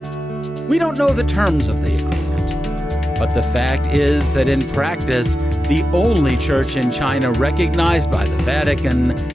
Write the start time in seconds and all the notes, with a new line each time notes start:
Already playing: D2 D3 A3 D4 F#4 E5
0.04 F#4, shaker
0.11 shaker
0.30 A3
0.43 shaker
0.56 D4, shaker
0.70 shaker
0.81 A3
0.95 shaker
1.08 D2 D3 E4 A4 D5 F#5, kick, closed hi-hat, shaker
1.21 shaker
1.34 A3, shaker
1.47 closed hi-hat, shaker
1.60 D4, closed hi-hat, mid tom, shaker
1.86 F#4, kick, shaker
1.99 closed hi-hat, shaker
2.12 E3, kick, snare, closed hi-hat, shaker
2.38 D1 D4, kick, mid tom, shaker
2.51 closed hi-hat, shaker
2.64 A3, closed hi-hat, shaker
2.77 shaker
2.90 D2 D4, shaker
3.03 closed hi-hat
3.16 D2 D3, closed hi-hat, mid tom, shaker
3.29 shaker
3.42 A3, shaker
3.56 closed hi-hat, shaker
3.69 D4, closed hi-hat, shaker
3.94 F#4, kick, mid tom, shaker
4.08 closed hi-hat, shaker
4.21 E3, kick, snare, closed hi-hat, shaker
4.47 D4, kick, shaker
4.54 shaker
4.61 closed hi-hat, shaker
4.68 shaker
4.74 A3, closed hi-hat, mid tom, shaker
4.87 shaker
5.00 D4, kick, shaker
5.13 closed hi-hat, shaker
5.22 closed hi-hat, shaker
5.26 D2 D3, kick, shaker
5.30 shaker
5.39 shaker
5.51 A3, mid tom, shaker
5.64 closed hi-hat, shaker
5.77 D4, closed hi-hat, shaker
6.04 F#4, kick, shaker
6.16 closed hi-hat, shaker
6.29 E3, kick, snare, closed hi-hat, mid tom, shaker
6.56 D4, kick
6.62 shaker
6.69 closed hi-hat, shaker
6.76 shaker
6.82 A3, closed hi-hat, shaker
6.89 shaker
6.96 shaker
7.08 D4, mid tom, shaker
7.21 closed hi-hat, shaker
7.34 D2 D3, closed hi-hat, shaker
7.48 shaker
7.60 A3, shaker
7.74 closed hi-hat, shaker
7.86 D4, closed hi-hat, mid tom, shaker
8.12 F#4, kick, shaker
8.26 closed hi-hat, shaker
8.29 shaker
8.32 shaker
8.36 E3, kick, snare, closed hi-hat, shaker
8.40 shaker
8.42 shaker
8.46 shaker
8.49 shaker
8.52 shaker
8.64 F#2 D4, kick, mid tom, shaker
8.78 D2, closed hi-hat, shaker
8.91 A3, closed hi-hat, shaker
9.04 shaker
9.17 D4, kick, shaker
9.30 closed hi-hat, shaker